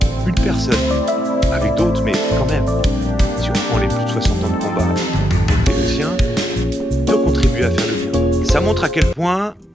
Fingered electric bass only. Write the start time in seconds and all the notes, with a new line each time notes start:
0.02 A1
0.37 A1
0.72 D2
1.43 C2
1.78 A1
2.31 A1
2.49 G#1
2.66 A1
2.84 A#1
3.37 A#1
3.73 A#1
3.90 A#2
4.25 F2
4.78 F2
5.14 G1
5.32 G#1
5.50 A1
5.66 A#1
6.19 A#2
6.56 A#1
6.90 C2
7.25 C#2
7.61 F2
8.13 E1
8.49 F1
9.02 F2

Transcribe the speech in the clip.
une personne, avec d'autres, mais quand même, si on prend les plus de 60 ans de combat qui ont été le sien, peut contribuer à faire le bien. Ça montre à quel point